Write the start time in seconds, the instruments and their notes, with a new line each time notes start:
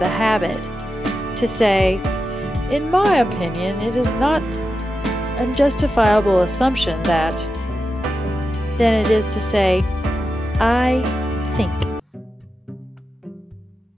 Already playing: grand piano G5, analog synth pad D6
0.04 sub bass D1, grand piano A2 A3 D4 F#4 D5, clean electric guitar D3 A3 D4 F#4 A4, analog synth pad A4 F#5, ride
0.54 clean electric guitar D4 F#4 A4, ride
0.80 ride
1.04 clean electric guitar D3 A3 D4 F#4 A4, grand piano A3 D4 F#4 D5, snare, ride
1.54 sub bass D1, clean electric guitar D4 F#4 A4, ride
1.80 kick
2.04 sub bass D1, clean electric guitar A3 D4 F#4 A4, grand piano A3 D4 F#4 D5, kick, ride
2.55 kick, ride
3.04 clean electric guitar D3 A3 D4 F#4 A4, grand piano A3 D4 F#4 B4, snare, ride
3.31 snare
3.54 clean electric guitar D4 F#4 A4, ride
4.04 sub bass A1, clean electric guitar A2 E3 A3 C4 E4 A4, grand piano A2 E3 A3 C4 E4 C5, analog synth pad E5 C6, kick, ride
4.54 clean electric guitar A3 C4 E4 A4, ride
4.79 ride
5.04 clean electric guitar A2 E3 A3 C4 E4 A4, grand piano A3 C4 E4 A4, snare, ride
5.54 sub bass A1, clean electric guitar A3 C4 E4 A4, ride
5.79 kick
6.04 sub bass A1, clean electric guitar A3 C4 E4 A4, grand piano A3 C4 E4 D5, kick, ride
6.54 ride
7.04 clean electric guitar A2 E3 A3 C4 E4 A4, grand piano A3 C4 E4 D5, snare, ride
7.30 snare
7.54 sub bass C2, clean electric guitar A3 C4 E4 A4, ride
8.04 sub bass D2, grand piano D3 B3 D4 G4 D5, clean electric guitar D3 G3 D4 G4 B4, analog synth pad B4 G5 D6, ride
8.54 clean electric guitar D4 G4 B4, ride
8.80 ride
9.04 clean electric guitar D3 G3 D4 G4 B4, grand piano B3 D4 G4 D5, snare, ride
9.54 sub bass D2, clean electric guitar D4 G4 B4, ride
9.80 kick
10.04 sub bass D2, grand piano A2 A3 D4 F#4 D5, clean electric guitar A3 D4 F#4 A4, analog synth pad A4 F#5, kick, ride
10.55 grand piano D5, kick, ride
10.79 grand piano E5
11.04 clean electric guitar D3 A3 D4 F#4 A4, grand piano A3 D4 F#4 C5 F#5, snare, ride
11.54 clean electric guitar D4 F#4 A4, grand piano A5, mid tom, ride
11.80 floor tom, ride